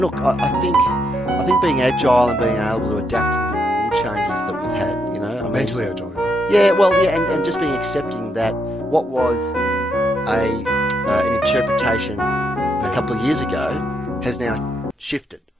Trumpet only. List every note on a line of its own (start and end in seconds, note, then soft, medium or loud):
3.13 3.55 F#4 medium
3.53 3.90 G#4 medium
3.91 4.01 A#4 medium
4.15 4.27 G#4 medium
4.29 4.50 F#4 medium
4.53 5.23 D#4 medium
6.16 6.55 A#4 medium
6.53 6.90 B4 loud
6.91 7.01 C#5 medium
7.15 7.31 B4 medium
7.29 7.53 A#4 medium
7.54 8.24 F#4 medium
9.17 9.52 A#4 medium
9.54 9.93 B4 medium
9.91 10.14 C#5 medium
10.15 10.29 B4 medium
10.28 10.53 A#4 medium
10.66 11.06 B4 loud
11.04 11.41 C#5 medium
11.42 11.65 D#5 medium
11.67 11.79 C#5 medium
11.79 12.02 B4 medium
12.19 12.53 F#4 medium
12.56 12.78 G#4 medium
12.83 14.79 F#4 medium